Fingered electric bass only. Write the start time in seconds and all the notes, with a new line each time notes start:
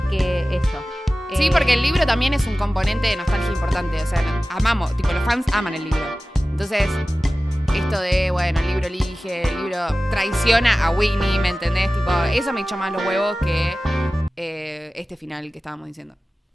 0.03 C2
0.20 C2
1.36 D2
1.52 C2
1.96 A1
2.40 F#1
2.84 G1
3.28 A1
3.56 A#1
3.72 G1
4.16 A1
4.60 A#1
5.04 C2
6.36 D2
6.80 D#2
7.08 D#2
7.24 D2
7.69 D#2
8.12 D2
8.57 C2
9.89 G1
10.33 A1
10.60 A#1
10.77 G1
11.21 A1
11.65 A#1
12.09 C2
13.41 D2
13.85 D#2
14.13 D#2